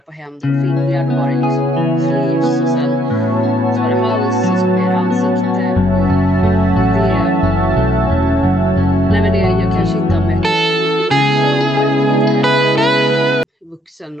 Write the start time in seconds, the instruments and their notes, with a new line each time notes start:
0.43 clean electric guitar C#3, analog synth pad B3 E4 C#5 G#5
0.77 clean electric guitar C#4
1.10 clean electric guitar B3
1.43 clean electric guitar G#4
1.77 clean electric guitar E3
2.10 clean electric guitar C#4
2.43 clean electric guitar B3
2.77 clean electric guitar C#4
3.10 clean electric guitar A2, analog synth pad F#4 A5
3.43 clean electric guitar C#4
3.77 clean electric guitar B3
4.10 clean electric guitar F#4
4.43 clean electric guitar F#3
4.77 clean electric guitar C#4
5.10 clean electric guitar B3
5.43 clean electric guitar C#4
5.76 picked electric bass F#1, clean electric guitar F#2, analog synth pad C#4 F#4 E5 A5
6.10 picked electric bass F#1, clean electric guitar C#4
6.43 picked electric bass F#1, clean electric guitar A3
6.76 picked electric bass A1, clean electric guitar F#4
7.10 clean electric guitar E3
7.43 picked electric bass F#1, clean electric guitar C#4
7.76 picked electric bass B1, clean electric guitar A3
8.10 picked electric bass E1, clean electric guitar C#4
8.43 picked electric bass F#1, clean electric guitar F#2
8.77 picked electric bass F#1, clean electric guitar C#4
9.10 picked electric bass F#1, clean electric guitar A3
9.43 picked electric bass A1, clean electric guitar F#4
9.77 clean electric guitar E3
10.09 picked electric bass F#1, clean electric guitar C#4
10.45 electric slide guitar A4
11.10 analog synth pad C#3 G#3 B3 E4, clean electric guitar C#3, electric slide guitar G#4
11.44 clean electric guitar D4
11.61 clean electric guitar E4
11.77 clean electric guitar G#4
12.10 clean electric guitar D4
12.27 clean electric guitar E4
12.44 clean electric guitar G#4, electric slide guitar B4
12.77 clean electric guitar E4, electric slide guitar B4
13.10 clean electric guitar B3